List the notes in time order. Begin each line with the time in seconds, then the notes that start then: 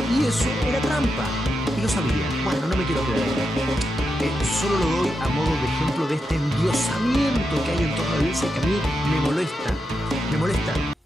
Already playing: A3 E4 B4
0.00 A#1 A#2
0.20 A1 A2, crash
0.40 A1 A2 A4, kick, crash
0.61 D2 D3, kick, crash
0.83 snare, crash
1.02 A1 A2, kick, crash
1.16 snare
1.25 crash
1.44 C2 C3, kick, crash
1.66 A1 A2, snare, crash
1.88 A1 A2, kick, crash
2.06 D2 D3, kick, crash
2.10 D3
2.29 C2 C3, crash
2.52 snare, crash
2.71 C2 C3, kick, crash
2.95 snare
3.14 A#1 A#2, snare
3.27 snare
3.33 A1 A2, snare
3.56 C2 C3, snare
3.68 snare
3.76 A1 A2 A3 E4 B4, kick, crash
3.98 D2 D3, kick, crash
4.07 G4
4.20 E4, snare, crash
4.35 G4
4.40 A1 A2, kick, crash
4.49 A4, snare
4.62 G4, crash
4.78 A4
4.82 C2 C3, kick, crash
4.90 C5
5.03 A1 A2 A4, snare, crash
5.18 C5
5.25 A1 A2, kick, crash
5.29 A4
5.46 D2 D3, kick, crash
5.67 C2 C3, crash
5.88 snare, crash
6.09 crash
6.21 snare
6.30 kick, crash
6.51 A1 A2, crash
6.70 A#1 A#2 A4, snare, crash
6.91 A1 A2 C5, crash
7.13 A1 A2 D5, kick, crash
7.34 D2 D3 E5, kick, crash
7.56 snare, crash
7.78 A1 A2, kick, crash
7.90 snare
7.99 D5, crash
8.20 C2 C3 E5, kick, crash
8.41 A1 A2 D5, snare, crash
8.62 A1 A2 C5, kick, crash
8.83 D2 D3 A4, kick, crash
9.05 C2 C3, crash
9.25 snare, crash
9.47 crash
9.59 snare
9.68 kick, crash
9.89 A1 A2, crash
10.10 A#1 A#2, snare, crash
10.32 A1 A2, crash
10.54 A1 A2, kick, crash
10.75 D2 D3, kick, crash